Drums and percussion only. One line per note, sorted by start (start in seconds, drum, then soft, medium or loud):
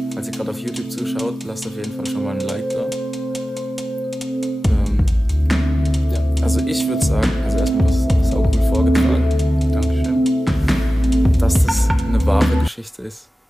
0.12 closed hi-hat soft
0.33 closed hi-hat medium
0.68 closed hi-hat soft
0.76 closed hi-hat medium
0.98 closed hi-hat soft
1.19 closed hi-hat medium
1.41 closed hi-hat soft
1.62 closed hi-hat medium
1.84 closed hi-hat medium
2.06 closed hi-hat medium
2.40 closed hi-hat soft
2.49 closed hi-hat medium
2.70 closed hi-hat soft
2.92 closed hi-hat medium
3.13 closed hi-hat medium
3.35 closed hi-hat medium
3.57 closed hi-hat medium
3.78 closed hi-hat medium
4.13 closed hi-hat soft
4.21 closed hi-hat medium
4.43 closed hi-hat medium
4.64 kick loud
4.64 closed hi-hat medium
4.86 closed hi-hat medium
4.99 kick medium
5.08 closed hi-hat medium
5.29 closed hi-hat medium
5.51 snare loud
5.51 closed hi-hat medium
5.85 closed hi-hat soft
5.94 closed hi-hat medium
6.15 closed hi-hat medium
6.37 closed hi-hat medium
6.59 closed hi-hat medium
6.80 closed hi-hat medium
7.02 kick medium
7.02 closed hi-hat medium
7.24 snare loud
7.24 closed hi-hat medium
7.58 closed hi-hat soft
7.67 closed hi-hat medium
7.80 kick loud
7.88 closed hi-hat medium
8.10 kick loud
8.10 closed hi-hat medium
8.31 closed hi-hat medium
8.44 kick medium
8.53 closed hi-hat medium
8.75 closed hi-hat medium
8.96 snare loud
8.96 closed hi-hat medium
9.31 closed hi-hat medium
9.39 closed hi-hat medium
9.61 closed hi-hat medium
9.83 closed hi-hat medium
10.04 closed hi-hat medium
10.26 closed hi-hat medium
10.47 kick medium
10.47 snare medium
10.47 closed hi-hat medium
10.69 snare loud
10.69 closed hi-hat medium
11.04 closed hi-hat medium
11.12 closed hi-hat medium
11.25 kick loud
11.34 closed hi-hat medium
11.55 kick loud
11.55 closed hi-hat medium
11.68 low woodblock medium
11.77 closed hi-hat medium
11.90 kick medium
11.90 low woodblock medium
11.99 closed hi-hat medium
12.20 closed hi-hat soft
12.42 snare loud
12.42 closed hi-hat medium